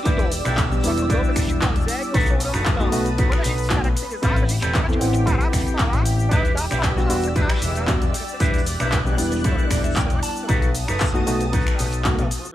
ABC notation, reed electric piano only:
X:1
M:4/4
L:1/16
Q:1/4=115
K:Em
V:1 name="Reed electric piano"
z4 z [G,B,DG] [G,B,DE]8- [G,B,DE]2 | z4 z [A,B,^DF] [A,B,DF] z4 z [A,B,DF] z3 | z4 z [B,CEA] [CEf]8- [CEf]2 | z4 z [G,B,DF] [G,B,DF] z4 z [G,B,DF] z3 |
z4 z [G,B,DG] [G,B,DE]8- [G,B,DE]2 | z4 z [A,B,^DF] [A,B,DF] z4 z [A,B,DF] z3 |]